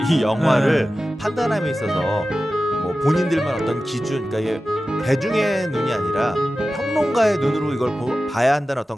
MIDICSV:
0, 0, Header, 1, 3, 480
1, 0, Start_track
1, 0, Tempo, 429492
1, 382, Time_signature, 2, 2, 24, 8
1, 9863, End_track
2, 0, Start_track
2, 0, Title_t, "Clarinet"
2, 0, Program_c, 0, 71
2, 5, Note_on_c, 0, 61, 95
2, 114, Note_on_c, 0, 56, 92
2, 131, Note_off_c, 0, 61, 0
2, 264, Note_on_c, 0, 57, 85
2, 281, Note_off_c, 0, 56, 0
2, 374, Note_on_c, 0, 56, 88
2, 391, Note_off_c, 0, 57, 0
2, 1106, Note_off_c, 0, 56, 0
2, 1397, Note_on_c, 0, 68, 96
2, 1447, Note_off_c, 0, 68, 0
2, 1531, Note_on_c, 0, 69, 85
2, 1569, Note_off_c, 0, 69, 0
2, 1624, Note_on_c, 0, 68, 94
2, 1677, Note_off_c, 0, 68, 0
2, 1774, Note_on_c, 0, 72, 90
2, 1983, Note_on_c, 0, 73, 76
2, 2000, Note_off_c, 0, 72, 0
2, 2084, Note_off_c, 0, 73, 0
2, 2101, Note_on_c, 0, 75, 108
2, 2254, Note_on_c, 0, 72, 94
2, 2271, Note_off_c, 0, 75, 0
2, 2466, Note_off_c, 0, 72, 0
2, 2473, Note_on_c, 0, 72, 87
2, 2586, Note_on_c, 0, 69, 98
2, 2603, Note_off_c, 0, 72, 0
2, 2804, Note_off_c, 0, 69, 0
2, 2811, Note_on_c, 0, 68, 110
2, 3153, Note_off_c, 0, 68, 0
2, 3222, Note_on_c, 0, 69, 76
2, 3287, Note_on_c, 0, 68, 123
2, 3304, Note_off_c, 0, 69, 0
2, 3511, Note_on_c, 0, 72, 99
2, 3528, Note_off_c, 0, 68, 0
2, 3636, Note_off_c, 0, 72, 0
2, 3642, Note_on_c, 0, 73, 72
2, 3748, Note_off_c, 0, 73, 0
2, 3765, Note_on_c, 0, 73, 118
2, 3820, Note_on_c, 0, 75, 87
2, 3837, Note_off_c, 0, 73, 0
2, 3899, Note_on_c, 0, 73, 93
2, 3916, Note_off_c, 0, 75, 0
2, 4002, Note_on_c, 0, 69, 106
2, 4018, Note_off_c, 0, 73, 0
2, 4140, Note_on_c, 0, 68, 85
2, 4156, Note_on_c, 0, 66, 66
2, 4157, Note_off_c, 0, 69, 0
2, 4173, Note_off_c, 0, 68, 0
2, 4183, Note_on_c, 0, 68, 87
2, 4200, Note_off_c, 0, 66, 0
2, 4223, Note_on_c, 0, 66, 104
2, 4239, Note_off_c, 0, 68, 0
2, 4952, Note_off_c, 0, 66, 0
2, 5197, Note_on_c, 0, 68, 112
2, 5334, Note_on_c, 0, 69, 68
2, 5351, Note_off_c, 0, 68, 0
2, 5445, Note_on_c, 0, 68, 102
2, 5462, Note_off_c, 0, 69, 0
2, 5586, Note_on_c, 0, 72, 77
2, 5603, Note_off_c, 0, 68, 0
2, 5806, Note_off_c, 0, 72, 0
2, 5813, Note_on_c, 0, 73, 95
2, 5920, Note_on_c, 0, 75, 120
2, 5937, Note_off_c, 0, 73, 0
2, 6055, Note_on_c, 0, 72, 95
2, 6072, Note_off_c, 0, 75, 0
2, 6085, Note_off_c, 0, 72, 0
2, 6091, Note_on_c, 0, 72, 87
2, 6142, Note_off_c, 0, 72, 0
2, 6149, Note_on_c, 0, 72, 86
2, 6273, Note_off_c, 0, 72, 0
2, 6280, Note_on_c, 0, 72, 78
2, 6331, Note_off_c, 0, 72, 0
2, 6400, Note_on_c, 0, 69, 108
2, 6633, Note_on_c, 0, 68, 103
2, 6650, Note_off_c, 0, 69, 0
2, 7007, Note_off_c, 0, 68, 0
2, 7093, Note_on_c, 0, 68, 111
2, 7206, Note_off_c, 0, 68, 0
2, 7332, Note_on_c, 0, 72, 97
2, 7467, Note_on_c, 0, 73, 93
2, 7484, Note_off_c, 0, 72, 0
2, 7561, Note_off_c, 0, 73, 0
2, 7568, Note_on_c, 0, 73, 97
2, 7803, Note_off_c, 0, 73, 0
2, 7822, Note_on_c, 0, 68, 92
2, 7966, Note_on_c, 0, 69, 89
2, 7983, Note_off_c, 0, 68, 0
2, 8063, Note_off_c, 0, 69, 0
2, 8070, Note_on_c, 0, 68, 93
2, 8742, Note_off_c, 0, 68, 0
2, 9038, Note_on_c, 0, 68, 91
2, 9253, Note_off_c, 0, 68, 0
2, 9863, End_track
3, 0, Start_track
3, 0, Title_t, "Nylon-string guitar"
3, 0, Program_c, 1, 24
3, 0, Note_on_c, 1, 44, 68
3, 113, Note_on_c, 1, 52, 59
3, 122, Note_on_c, 1, 56, 48
3, 133, Note_on_c, 1, 61, 54
3, 143, Note_on_c, 1, 64, 66
3, 265, Note_off_c, 1, 44, 0
3, 275, Note_off_c, 1, 52, 0
3, 278, Note_off_c, 1, 56, 0
3, 285, Note_off_c, 1, 61, 0
3, 290, Note_off_c, 1, 64, 0
3, 369, Note_on_c, 1, 44, 65
3, 605, Note_on_c, 1, 51, 68
3, 614, Note_on_c, 1, 56, 51
3, 628, Note_on_c, 1, 60, 57
3, 633, Note_on_c, 1, 63, 66
3, 746, Note_off_c, 1, 44, 0
3, 763, Note_off_c, 1, 51, 0
3, 768, Note_off_c, 1, 56, 0
3, 774, Note_off_c, 1, 60, 0
3, 777, Note_off_c, 1, 63, 0
3, 860, Note_on_c, 1, 44, 59
3, 1074, Note_on_c, 1, 51, 75
3, 1087, Note_on_c, 1, 56, 60
3, 1099, Note_on_c, 1, 60, 60
3, 1105, Note_on_c, 1, 63, 75
3, 1233, Note_off_c, 1, 44, 0
3, 1239, Note_off_c, 1, 51, 0
3, 1246, Note_off_c, 1, 56, 0
3, 1252, Note_off_c, 1, 60, 0
3, 1255, Note_off_c, 1, 63, 0
3, 1346, Note_on_c, 1, 44, 68
3, 1589, Note_on_c, 1, 51, 78
3, 1592, Note_on_c, 1, 56, 58
3, 1600, Note_on_c, 1, 60, 53
3, 1610, Note_on_c, 1, 63, 69
3, 1610, Note_on_c, 1, 68, 63
3, 1717, Note_off_c, 1, 44, 0
3, 1739, Note_off_c, 1, 51, 0
3, 1740, Note_off_c, 1, 56, 0
3, 1745, Note_off_c, 1, 60, 0
3, 1748, Note_off_c, 1, 63, 0
3, 1749, Note_off_c, 1, 68, 0
3, 1856, Note_on_c, 1, 44, 74
3, 2072, Note_on_c, 1, 51, 69
3, 2082, Note_on_c, 1, 56, 64
3, 2088, Note_on_c, 1, 63, 63
3, 2092, Note_on_c, 1, 60, 51
3, 2100, Note_on_c, 1, 68, 71
3, 2215, Note_off_c, 1, 44, 0
3, 2222, Note_off_c, 1, 51, 0
3, 2227, Note_off_c, 1, 56, 0
3, 2228, Note_off_c, 1, 63, 0
3, 2232, Note_off_c, 1, 60, 0
3, 2235, Note_off_c, 1, 68, 0
3, 2319, Note_on_c, 1, 44, 73
3, 2569, Note_on_c, 1, 51, 69
3, 2571, Note_on_c, 1, 56, 60
3, 2572, Note_on_c, 1, 60, 67
3, 2581, Note_on_c, 1, 63, 67
3, 2588, Note_on_c, 1, 68, 84
3, 2686, Note_off_c, 1, 44, 0
3, 2711, Note_off_c, 1, 56, 0
3, 2712, Note_off_c, 1, 51, 0
3, 2713, Note_off_c, 1, 60, 0
3, 2715, Note_off_c, 1, 63, 0
3, 2721, Note_off_c, 1, 68, 0
3, 2797, Note_on_c, 1, 44, 68
3, 3030, Note_on_c, 1, 51, 63
3, 3036, Note_on_c, 1, 56, 67
3, 3046, Note_on_c, 1, 60, 72
3, 3050, Note_on_c, 1, 63, 62
3, 3055, Note_on_c, 1, 68, 74
3, 3165, Note_off_c, 1, 44, 0
3, 3182, Note_off_c, 1, 51, 0
3, 3184, Note_off_c, 1, 56, 0
3, 3190, Note_off_c, 1, 60, 0
3, 3192, Note_off_c, 1, 63, 0
3, 3195, Note_off_c, 1, 68, 0
3, 3266, Note_on_c, 1, 49, 68
3, 3506, Note_off_c, 1, 49, 0
3, 3510, Note_on_c, 1, 52, 66
3, 3512, Note_on_c, 1, 56, 65
3, 3524, Note_on_c, 1, 61, 60
3, 3526, Note_on_c, 1, 68, 76
3, 3530, Note_on_c, 1, 64, 69
3, 3662, Note_off_c, 1, 56, 0
3, 3663, Note_off_c, 1, 52, 0
3, 3669, Note_off_c, 1, 68, 0
3, 3670, Note_off_c, 1, 61, 0
3, 3672, Note_off_c, 1, 64, 0
3, 3760, Note_on_c, 1, 44, 83
3, 3996, Note_on_c, 1, 52, 64
3, 4002, Note_on_c, 1, 61, 57
3, 4009, Note_on_c, 1, 56, 52
3, 4014, Note_on_c, 1, 64, 61
3, 4017, Note_on_c, 1, 68, 73
3, 4127, Note_off_c, 1, 44, 0
3, 4146, Note_off_c, 1, 52, 0
3, 4148, Note_off_c, 1, 61, 0
3, 4152, Note_off_c, 1, 56, 0
3, 4153, Note_off_c, 1, 64, 0
3, 4156, Note_off_c, 1, 68, 0
3, 4242, Note_on_c, 1, 49, 66
3, 4484, Note_on_c, 1, 52, 69
3, 4494, Note_on_c, 1, 56, 67
3, 4503, Note_on_c, 1, 61, 65
3, 4512, Note_on_c, 1, 64, 53
3, 4512, Note_on_c, 1, 68, 76
3, 4608, Note_off_c, 1, 49, 0
3, 4630, Note_off_c, 1, 52, 0
3, 4634, Note_off_c, 1, 56, 0
3, 4639, Note_off_c, 1, 61, 0
3, 4643, Note_off_c, 1, 64, 0
3, 4644, Note_off_c, 1, 68, 0
3, 4737, Note_on_c, 1, 44, 67
3, 4966, Note_on_c, 1, 52, 71
3, 4966, Note_on_c, 1, 56, 79
3, 4972, Note_on_c, 1, 61, 80
3, 4974, Note_on_c, 1, 64, 76
3, 4978, Note_on_c, 1, 68, 74
3, 5096, Note_off_c, 1, 44, 0
3, 5110, Note_off_c, 1, 52, 0
3, 5110, Note_off_c, 1, 56, 0
3, 5113, Note_off_c, 1, 61, 0
3, 5113, Note_off_c, 1, 64, 0
3, 5116, Note_off_c, 1, 68, 0
3, 5227, Note_on_c, 1, 44, 73
3, 5444, Note_on_c, 1, 51, 72
3, 5449, Note_on_c, 1, 56, 60
3, 5450, Note_on_c, 1, 60, 60
3, 5451, Note_on_c, 1, 63, 66
3, 5464, Note_on_c, 1, 68, 78
3, 5581, Note_off_c, 1, 44, 0
3, 5589, Note_off_c, 1, 51, 0
3, 5590, Note_off_c, 1, 56, 0
3, 5592, Note_off_c, 1, 60, 0
3, 5592, Note_off_c, 1, 63, 0
3, 5599, Note_off_c, 1, 68, 0
3, 5688, Note_on_c, 1, 44, 75
3, 5919, Note_on_c, 1, 51, 58
3, 5924, Note_on_c, 1, 56, 57
3, 5929, Note_on_c, 1, 63, 61
3, 5936, Note_on_c, 1, 60, 56
3, 5942, Note_on_c, 1, 68, 75
3, 6050, Note_off_c, 1, 44, 0
3, 6067, Note_off_c, 1, 51, 0
3, 6067, Note_off_c, 1, 56, 0
3, 6071, Note_off_c, 1, 63, 0
3, 6074, Note_off_c, 1, 60, 0
3, 6077, Note_off_c, 1, 68, 0
3, 6176, Note_on_c, 1, 44, 60
3, 6407, Note_on_c, 1, 51, 75
3, 6413, Note_on_c, 1, 56, 72
3, 6421, Note_on_c, 1, 63, 71
3, 6426, Note_on_c, 1, 60, 53
3, 6431, Note_on_c, 1, 68, 79
3, 6534, Note_off_c, 1, 44, 0
3, 6549, Note_off_c, 1, 51, 0
3, 6553, Note_off_c, 1, 56, 0
3, 6555, Note_off_c, 1, 63, 0
3, 6559, Note_off_c, 1, 60, 0
3, 6560, Note_off_c, 1, 68, 0
3, 6659, Note_on_c, 1, 44, 84
3, 6888, Note_on_c, 1, 51, 68
3, 6906, Note_on_c, 1, 56, 59
3, 6907, Note_on_c, 1, 60, 48
3, 6908, Note_on_c, 1, 63, 59
3, 6919, Note_on_c, 1, 68, 75
3, 7014, Note_off_c, 1, 44, 0
3, 7029, Note_off_c, 1, 51, 0
3, 7038, Note_off_c, 1, 56, 0
3, 7038, Note_off_c, 1, 60, 0
3, 7038, Note_off_c, 1, 63, 0
3, 7044, Note_off_c, 1, 68, 0
3, 7125, Note_on_c, 1, 49, 81
3, 7351, Note_off_c, 1, 49, 0
3, 7355, Note_on_c, 1, 52, 74
3, 7365, Note_on_c, 1, 56, 72
3, 7366, Note_on_c, 1, 61, 70
3, 7378, Note_on_c, 1, 64, 68
3, 7381, Note_on_c, 1, 68, 92
3, 7501, Note_off_c, 1, 52, 0
3, 7506, Note_off_c, 1, 56, 0
3, 7506, Note_off_c, 1, 61, 0
3, 7513, Note_off_c, 1, 64, 0
3, 7513, Note_off_c, 1, 68, 0
3, 7614, Note_on_c, 1, 44, 82
3, 7824, Note_on_c, 1, 56, 59
3, 7825, Note_on_c, 1, 52, 78
3, 7837, Note_on_c, 1, 61, 67
3, 7841, Note_on_c, 1, 64, 55
3, 7849, Note_on_c, 1, 68, 74
3, 7969, Note_off_c, 1, 44, 0
3, 7974, Note_off_c, 1, 56, 0
3, 7975, Note_off_c, 1, 52, 0
3, 7981, Note_off_c, 1, 61, 0
3, 7982, Note_off_c, 1, 64, 0
3, 7987, Note_off_c, 1, 68, 0
3, 8076, Note_on_c, 1, 44, 66
3, 8297, Note_on_c, 1, 51, 68
3, 8303, Note_on_c, 1, 56, 75
3, 8303, Note_on_c, 1, 60, 70
3, 8311, Note_on_c, 1, 63, 56
3, 8322, Note_on_c, 1, 68, 73
3, 8438, Note_off_c, 1, 44, 0
3, 8450, Note_off_c, 1, 51, 0
3, 8451, Note_off_c, 1, 56, 0
3, 8452, Note_off_c, 1, 60, 0
3, 8456, Note_off_c, 1, 63, 0
3, 8462, Note_off_c, 1, 68, 0
3, 8526, Note_on_c, 1, 44, 68
3, 8778, Note_on_c, 1, 51, 82
3, 8783, Note_on_c, 1, 56, 69
3, 8788, Note_on_c, 1, 60, 67
3, 8793, Note_on_c, 1, 63, 66
3, 8796, Note_on_c, 1, 68, 90
3, 8900, Note_off_c, 1, 44, 0
3, 8928, Note_off_c, 1, 51, 0
3, 8930, Note_off_c, 1, 56, 0
3, 8934, Note_off_c, 1, 60, 0
3, 8935, Note_off_c, 1, 63, 0
3, 8937, Note_off_c, 1, 68, 0
3, 9012, Note_on_c, 1, 68, 82
3, 9017, Note_on_c, 1, 60, 79
3, 9025, Note_on_c, 1, 56, 69
3, 9025, Note_on_c, 1, 63, 73
3, 9240, Note_off_c, 1, 68, 0
3, 9243, Note_off_c, 1, 60, 0
3, 9245, Note_off_c, 1, 63, 0
3, 9247, Note_off_c, 1, 56, 0
3, 9863, End_track
0, 0, End_of_file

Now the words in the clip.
이 영화를 네. 판단함에 있어서 뭐 본인들만 어떤 기준, 그러니까 대중의 눈이 아니라 음. 평론가의 눈으로 이걸 보- 봐야 한다는 어떤